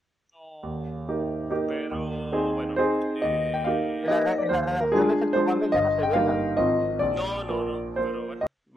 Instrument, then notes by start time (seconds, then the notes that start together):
grand piano
0.63 D#2
1.09 A#3 D#4 G4
1.50 A#3 D#4 G4
1.91 D#2
2.32 C4 D#4 G#4
2.76 C4 D#4 G#4 C5
3.22 D#2 D#5
3.54 G5
3.65 A#3 D#4 G4 F5
4.08 A#3 D#4 G4 D#5
4.38 D5
4.49 D#2 C5
4.80 A#4
4.92 G#3 D4 F4 G#4
5.33 G#3 D4 F4 C5
5.72 G1 D#5
6.03 G5
6.13 G3 A#3 D#4 F5
6.57 G#1 F3 C4 F4 D#5
6.99 A#1 D5
7.49 F3 A#3 F4
7.96 F3 A#3 F4 C5
8.41 D#2 D#5